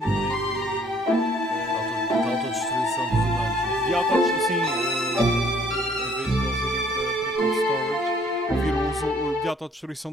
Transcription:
X:1
M:3/4
L:1/16
Q:1/4=57
K:F
V:1 name="Violin section"
b c' b g a4 g2 a b | a6 e'2 d'2 f' e' | d'4 c'4 z4 |]
V:2 name="Violin section"
z4 [Ee]4 [Ee]4 | z4 [Ac]4 [Gd]4 | z4 A2 F2 G2 A2 |]
V:3 name="Cello section"
G4 E8 | F2 G2 A2 F2 G4 | A8- A2 z2 |]
V:4 name="Viola section"
z4 [B,E]4 [B,E]4 | z4 [CF]4 [B,F]4 | z4 [A,F]4 [CE]4 |]
V:5 name="Double bass section" clef=bass
G,,,4 z8 | A,,,4 z4 B,,,4 | C,,4 z4 C,,4 |]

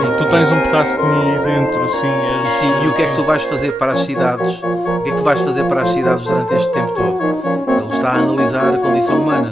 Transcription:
X:1
M:4/4
L:1/8
Q:1/4=127
K:Bbm
V:1 name="Flute"
e g a g c' b =a c' | b6 z2 | f f f f f f f f | f f f f f f f f |
g g g g g g g g |]
V:2 name="Oboe"
B4 B2 c2 | d6- d z | d d d d d d d d | c c c c d d d d |
d d d d d d d d |]
V:3 name="French horn"
C4 D2 E2 | D6- D z | D F G F B A G F | F G =A c B G E D |
C D E D G F E D |]
V:4 name="Clarinet"
B2 c2 B2 c2 | d2 f d e d c B | F, F, F, F, F, F, F, F, | F, F, F, F, F, F, F, F, |
B, B, B, B, B, B, B, B, |]
V:5 name="Bassoon" clef=bass
E,,4 F,,4 | B,,6- B,, z | B,, B,, B,, B,, B,, B,, B,, B,, | =A,, A,, A,, A,, B,, B,, B,, B,, |
G,, G,, G,, G,, G,, G,, G,, G,, |]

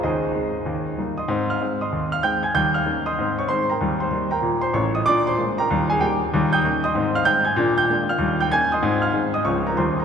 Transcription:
X:1
M:4/4
L:1/8
Q:"Swing" 1/4=191
K:Ab
V:1 name="Grand piano"
[Ace]6 z [ec'e']- | [ec'e'] [ff']2 [ec'e']2 [ff'] [gg'] [aa'] | [gg'] [ff']2 [ec'e']2 [dd'] [cc'] [Bgb]- | [Bgb] [cc']2 [Bgb]2 [cc'] [dd'] [ee'] |
[=d=d'] [cc']2 [Bgb]2 [Aa] [Gg] z | z [ge'g']2 [ec'e']2 [ff'] [gg'] [aa'] | z [gg']2 [ff']2 [gg'] [aa'] [ec'e']- | [ec'e'] [ff']2 [ee'] [dd'] [Bb] [cc'] b |]
V:2 name="Grand piano"
[E,,E,]2 [A,CE]2 [E,,E,]2 [G,B,E]2 | [A,,C]2 [A,CE]2 E,,2 [A,CE]2 | [E,,G,]2 [B,DE]2 [A,,C]2 [A,CE]2 | [E,,G,]2 [G,B,E]2 B,,2 [=A,,,=A,,]2 |
[B,,=D]2 [A,B,F]2 [E,,G,]2 [G,B,E]2 | [E,,G,]2 [B,DE]2 [A,,C]2 [A,CE]2 | [B,,=D]2 [A,B,D]2 [E,,G,]2 [B,_DE]2 | [A,,C]2 [A,CE]2 [D,,F,A,CF]2 [E,,G,DE]2 |]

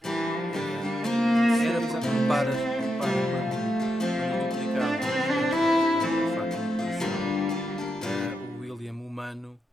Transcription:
X:1
M:2/4
L:1/16
Q:"Swing" 1/4=120
K:Gdor
V:1 name="Steel-string acoustic guitar"
[G,B,DG]4 [G,B,DG]2 [B,DG]2 | [B,CFB]4 [B,CFB]2 [CFB]2 | [C,G,A,CE]4 [G,A,CE]2 [A,CE]2 | [F,,C,F,G,A,F]4 [F,G,A,F]2 [F,G,A,F]2 |
[F,A,CF]4 [F,A,CF]2 [A,CF]2 | [C,E,G,CD]4 [E,G,CD]2 [G,CD]2 | [F,A,CF]4 [F,A,CF]2 [A,CF]2 | [G,,D,G,B,DF]4 [G,B,DF]2 [G,B,DF]2 |
[G,,D,G,B,DF]2 z6 |]
V:2 name="Cello" clef=bass
E,2 F,2 G,2 G,2 | B,6 z2 | A,2 C2 C2 A,2 | G,2 F, G, A,4 |
F,2 G,2 A,2 D2 | C2 D2 E4 | E,2 F, F, A,2 F,2 | G,6 z2 |
G,2 z6 |]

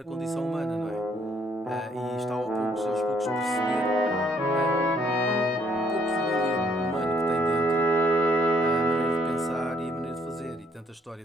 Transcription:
X:1
M:3/4
L:1/8
Q:1/4=100
K:E
V:1 name="Trumpet"
z6 | z6 | B2 d2 c2 | d2 d4 |
e6- | e6 |]
V:2 name="Flugelhorn"
z6 | z6 | D4 E2 | D2 F4 |
G6- | G6 |]
V:3 name="Trombone" clef=bass
z6 | z6 | B,3 D, E,2 | F, G, F, F,3 |
B,6- | B,6 |]
V:4 name="Bass trombone" clef=bass
E,3 G,, A,,2 | B,, B,,2 A,, G,,2 | B,, A,, G,, F,, C, G,, | B,,2 A,,2 G,, F,, |
E,,6- | E,,6 |]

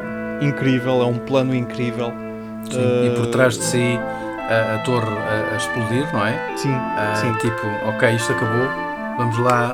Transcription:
X:1
M:4/4
L:1/16
Q:1/4=78
K:Am
V:1 name="Alto saxophone"
E4 E8- E2 z2 | c4 e4 d4 c2 B G | A4 c4 d6 z2 |]
V:2 name="Clarinet"
B4 A8- A2 z2 | a16- | a16 |]
V:3 name="Clarinet"
A,4 A,8- A,2 z2 | E, A, C E C A, E, A, C E C A, E, A, C E | A, D F A F D A, D F A F D A, D F A |]
V:4 name="Baritone saxophone" clef=bass
A,,12- A,,2 z2 | A,,4 z4 E,,4 z4 | F,,4 z4 F,,4 z4 |]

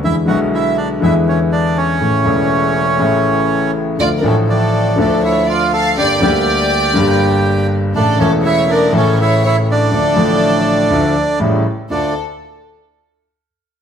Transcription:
X:1
M:4/4
L:1/16
Q:1/4=122
K:Dm
V:1 name="Violin section"
z16 | z16 | d3/2 B/2 A2 A4 A2 ^c2 d2 f2 | d2 d12 z2 |
A2 A2 ^c2 B2 A2 c2 c2 A2- | A12- A2 z2 | A2 z12 z2 |]
V:2 name="Bandoneon"
E2 ^F2 E2 D2 E2 ^C2 D2 C2- | ^C12- C2 z2 | F3/2 D/2 ^C2 D4 D2 E2 F2 A2 | G2 G12 z2 |
D2 ^C2 E2 D2 C2 E2 E2 D2- | D12 z4 | D2 z12 z2 |]
V:3 name="Grand piano" clef=bass
[E,,D,E,^G,=B,E]2 [=B,,,=B,,D,G,B,E]6 [E,,D,E,G,B,E]8 | [A,,,A,,^C,E,A,E]2 [E,,,E,,C,E,A,E]6 [A,,,A,,C,E,A,E]8 | [D,,D,F,A,E]2 [A,,,A,,D,F,A,E]6 [D,,D,F,A,E]8 | [G,,,G,,D,G,B,G]2 [D,,D,G,B,G]6 [G,,,G,,D,G,B,G]8 |
[A,,,A,,^C,E,A,E]2 [E,,,E,,C,E,A,E]6 [A,,,A,,C,E,A,E]8 | [D,,D,F,A,E]2 [A,,,A,,D,F,A,E]6 [D,,D,F,A,E]2 z2 [A,,,A,,^C,G,A,E]2 z2 | [D,,DEF]2 z12 z2 |]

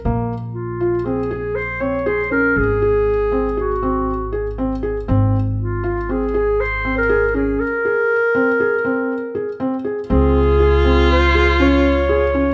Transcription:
X:1
M:5/4
L:1/16
Q:1/4=120
K:Bbm
V:1 name="Clarinet"
z4 F4 A4 c2 d2 c2 B2 | A8 G6 z6 | z4 F4 A4 c3 B3 A2 | B16 z4 |
A8 c4 d8 |]
V:2 name="Viola"
z16 z4 | z16 z4 | z16 z4 | z16 z4 |
F16- F4 |]
V:3 name="Felt piano"
B,4 z2 F2 C2 A4 C2 A2 D2- | D2 A4 C2 A2 C4 A2 C2 A2 | C4 z2 F2 C2 A4 C2 A2 D2- | D2 A4 C2 A2 C4 A2 C2 A2 |
C4 A2 C4 A2 D4 A2 D2 |]
V:4 name="Upright bass" clef=bass
B,,,16- B,,,4 | A,,,16- A,,,4 | A,,,16- A,,,4 | z16 z4 |
D,,16- D,,4 |]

